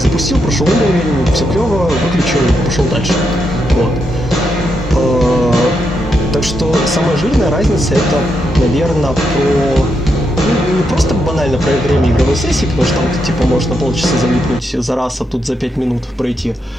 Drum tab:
CC |----------------|----------------|----------------|----------------|
HH |o-o-o-o-o-o-----|o-o-o-o-o-o-o-o-|o-o-o-o-o-o-o-o-|o-o-o-o-o-o-o-o-|
SD |----o-------o-oo|--o-o-------o---|--o-o-------o---|----o-------o---|
T2 |----------------|----------------|----------------|----------------|
FT |----------------|----------------|----------------|----------------|
BD |o-o-----o-------|o-o-----o-------|o-o-----o-------|o-o-----o-------|

CC |----------------|x---------------|
HH |o-o-o-o-o-o-----|--o-o-o-o-o-o-o-|
SD |----o-------o---|--o-o-------o---|
T2 |--------------o-|----------------|
FT |---------------o|----------------|
BD |o-o-----o-------|o-o-----o-------|